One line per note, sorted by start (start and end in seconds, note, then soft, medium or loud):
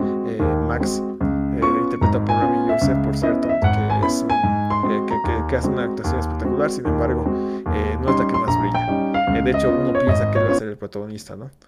0.00 0.27 G#3 soft
0.00 0.27 C4 soft
0.00 0.28 F#4 medium
0.39 0.75 D#2 medium
0.39 0.74 D#3 medium
0.80 1.08 G#3 soft
0.80 1.08 C4 soft
0.80 1.08 F#4 medium
1.20 1.55 C#2 medium
1.61 1.89 B3 soft
1.61 1.89 C#4 soft
1.61 1.89 F4 medium
1.61 2.03 C#6 medium
2.02 2.36 G#1 medium
2.02 2.36 G#2 medium
2.02 2.08 A#5 medium
2.29 2.70 G#5 medium
2.41 2.69 B3 medium
2.41 2.69 C#4 soft
2.41 2.70 F4 medium
2.69 3.19 E5 medium
2.81 3.16 C#2 medium
2.81 3.17 C#3 medium
3.22 3.50 B3 soft
3.22 3.50 C#4 soft
3.22 3.50 E4 medium
3.22 3.28 D#5 medium
3.43 3.49 D#5 medium
3.49 3.63 E5 medium
3.62 3.97 G#1 medium
3.62 3.88 F#5 medium
3.90 3.95 G#5 medium
4.02 4.30 B3 soft
4.02 4.31 C#4 soft
4.02 4.31 E4 medium
4.02 4.09 B5 medium
4.30 4.71 G#5 loud
4.44 4.78 G#2 medium
4.70 5.08 C6 medium
4.83 5.11 G#3 soft
4.83 5.11 C4 soft
4.83 5.12 F#4 medium
5.11 6.28 A#5 medium
5.24 5.59 D#2 medium
5.63 5.92 G#3 soft
5.63 5.92 C4 soft
5.63 5.92 F#4 medium
6.04 6.39 D#2 medium
6.44 6.73 G#3 soft
6.44 6.73 C4 soft
6.44 6.73 F#4 medium
6.85 7.20 D#2 medium
6.85 7.20 D#3 medium
7.25 7.54 G#3 soft
7.25 7.54 C4 soft
7.25 7.54 F#4 medium
7.66 8.01 D#2 medium
8.06 8.34 G3 medium
8.06 8.35 C#4 soft
8.06 8.35 D#4 medium
8.06 8.32 C6 medium
8.34 8.39 C6 medium
8.47 8.82 A#1 medium
8.47 8.75 A#5 medium
8.74 9.12 G5 medium
8.88 9.15 G3 medium
8.88 9.16 C#4 soft
8.88 9.16 D#4 medium
9.14 9.52 F5 medium
9.27 9.62 C#2 medium
9.54 9.96 D#5 medium
9.67 9.95 B3 soft
9.67 9.95 C#4 soft
9.67 9.96 F4 medium
9.95 10.09 C#5 medium
10.07 10.43 G#1 medium
10.07 10.33 D#5 medium
10.35 10.48 C#5 medium
10.47 10.59 B3 medium
10.47 10.59 C#4 soft
10.47 10.59 F4 medium
10.47 10.56 C#5 medium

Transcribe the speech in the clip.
eh, Max, eh, interpretado por Rami Yoursef, por cierto, que es un que, que, hace una actuación espectacular, sin embargo, no es la que más brilla. de hecho, uno piensa que él va a ser el protagonista, ¿no?